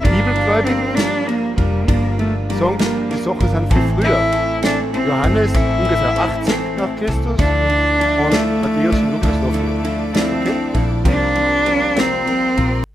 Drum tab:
RD |xxxxxx|xxxxxx|xxxxxx|xxxxxx|
SD |---o--|---oo-|---o--|---o--|
BD |o----o|o----o|o----o|o----o|

RD |xxxxxx|xxxxxx|xxxxxx|
SD |---o--|---oo-|---o--|
BD |o----o|o----o|o----o|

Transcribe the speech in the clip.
bibelgläubigen sagen, die Sachen sind viel früher. Johannes ungefähr 80 nach Christus und Matthäus und Lukas noch früher. Okay?